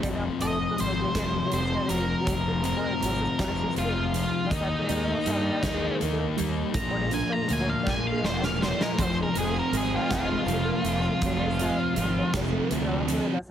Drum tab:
HH |x-x-x-x-x-x-|x-x-x-x-x-x-|x-x-x-x-x-x-|x-x-x-------|
SD |------o-----|------o-----|------o-----|------o-oooo|
BD |o-----o-----|o-----o-----|o-----o-----|o-----o-----|

HH |x-x-x-x-x-x-|x-x-x-x-x-x-|
SD |------o-----|------o-----|
BD |o-----o-----|o-----o-----|